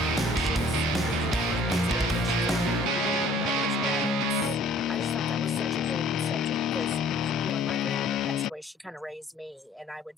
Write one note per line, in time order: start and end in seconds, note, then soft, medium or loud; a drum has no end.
0.00 0.11 D#1 medium
0.00 0.15 D#2 medium
0.00 0.16 A#2 medium
0.00 0.16 D#3 medium
0.16 0.30 A#1 medium
0.16 0.34 D#2 medium
0.16 0.35 A#2 medium
0.16 0.36 D#3 loud
0.16 snare medium
0.16 open hi-hat medium
0.36 0.51 D#1 medium
0.36 0.54 D#2 medium
0.36 0.54 A#2 loud
0.36 0.55 D#3 loud
0.36 kick medium
0.47 kick medium
0.55 0.70 D#1 medium
0.55 0.72 D#2 medium
0.55 0.73 A#2 medium
0.55 0.73 D#3 medium
0.55 kick loud
0.55 open hi-hat medium
0.74 0.88 D#1 medium
0.74 0.93 D#2 medium
0.74 0.93 A#2 loud
0.74 0.93 D#3 loud
0.93 1.07 D#1 medium
0.93 1.12 D#2 medium
0.93 1.12 A#2 medium
0.93 1.14 D#3 loud
0.93 snare medium
0.93 open hi-hat soft
1.13 1.27 D#1 medium
1.13 1.31 D#2 medium
1.13 1.32 A#2 medium
1.13 1.33 D#3 medium
1.33 1.47 A#1 loud
1.33 1.51 A#2 loud
1.33 1.51 F3 medium
1.33 1.51 A#3 loud
1.33 kick loud
1.33 open hi-hat medium
1.52 1.66 A#1 medium
1.52 1.70 A#2 medium
1.52 1.70 F3 medium
1.52 1.70 A#3 medium
1.71 1.85 F2 medium
1.71 1.89 A#2 medium
1.71 1.89 F3 medium
1.71 1.90 A#3 loud
1.71 snare loud
1.71 open hi-hat soft
1.91 2.04 A#1 loud
1.91 2.09 A#2 medium
1.91 2.09 F3 loud
1.91 2.09 A#3 medium
1.91 kick medium
2.01 kick medium
2.10 2.24 A#1 medium
2.10 2.27 A#2 medium
2.10 2.28 F3 medium
2.10 2.28 A#3 loud
2.10 kick medium
2.10 open hi-hat medium
2.29 2.43 A#1 medium
2.29 2.48 A#2 loud
2.29 2.48 F3 medium
2.29 2.48 A#3 loud
2.49 2.62 A#1 medium
2.49 2.66 A#2 medium
2.49 2.66 F3 medium
2.49 2.66 A#3 loud
2.49 snare loud
2.49 open hi-hat medium
2.67 2.81 A#1 loud
2.67 2.85 A#2 medium
2.67 2.85 F3 medium
2.67 2.85 A#3 loud
2.87 3.04 C#3 medium
2.87 3.05 G#3 medium
2.87 3.05 C#4 loud
3.05 3.24 C#3 medium
3.05 3.24 G#3 medium
3.05 3.24 C#4 medium
3.25 3.43 C#3 medium
3.25 3.43 G#3 medium
3.25 3.45 C#4 loud
3.45 3.62 C#3 medium
3.45 3.63 G#3 medium
3.45 3.63 C#4 medium
3.63 3.81 C#3 medium
3.63 3.81 G#3 medium
3.63 3.83 C#4 loud
3.83 4.01 C#3 loud
3.83 4.01 G#3 medium
3.83 4.02 C#4 loud
4.02 4.20 C#3 medium
4.02 4.20 G#3 medium
4.02 4.22 C#4 loud
4.22 4.39 C#3 medium
4.22 4.40 G#3 medium
4.22 4.40 C#4 loud
4.42 4.61 D#2 loud
4.42 4.60 A#2 loud
4.42 4.62 D#3 loud
4.61 4.79 D#2 medium
4.61 4.79 A#2 medium
4.61 4.80 D#3 medium
4.79 5.00 D#2 medium
4.79 4.99 A#2 loud
4.79 5.00 D#3 medium
5.00 5.18 D#2 medium
5.00 5.18 A#2 medium
5.00 5.18 D#3 loud
5.19 5.37 D#2 loud
5.19 5.37 A#2 loud
5.19 5.37 D#3 loud
5.38 5.56 D#2 medium
5.38 5.57 A#2 medium
5.38 5.57 D#3 medium
5.57 5.74 D#2 medium
5.57 5.74 A#2 medium
5.57 5.75 D#3 loud
5.75 5.93 D#2 medium
5.75 5.94 A#2 loud
5.75 5.94 D#3 medium
5.95 6.13 D#2 loud
5.95 6.13 A#2 loud
5.95 6.14 D#3 loud
6.14 6.33 D#2 loud
6.14 6.34 A#2 medium
6.14 6.33 D#3 loud
6.34 6.51 D#2 medium
6.34 6.52 A#2 medium
6.34 6.52 D#3 loud
6.53 6.71 D#2 medium
6.53 6.72 A#2 medium
6.53 6.72 D#3 medium
6.73 6.91 D#2 loud
6.73 6.91 A#2 loud
6.73 6.92 D#3 loud
6.92 7.11 D#2 loud
6.92 7.11 A#2 medium
6.92 7.11 D#3 loud
7.12 7.29 D#2 medium
7.12 7.30 A#2 medium
7.12 7.30 D#3 loud
7.30 7.48 D#2 loud
7.30 7.48 A#2 loud
7.30 7.48 D#3 loud
7.49 7.69 C#3 loud
7.49 7.69 G#3 loud
7.49 7.69 C#4 loud
7.69 7.87 C#3 medium
7.69 7.88 G#3 medium
7.69 7.88 C#4 loud
7.87 8.06 C#3 medium
7.87 8.06 G#3 medium
7.87 8.07 C#4 medium
8.06 8.24 C#3 medium
8.06 8.24 G#3 medium
8.06 8.24 C#4 medium
8.25 8.44 C#3 medium
8.25 8.44 G#3 loud
8.25 8.44 C#4 loud
8.45 8.50 C#3 loud
8.45 8.50 G#3 loud
8.45 8.50 C#4 loud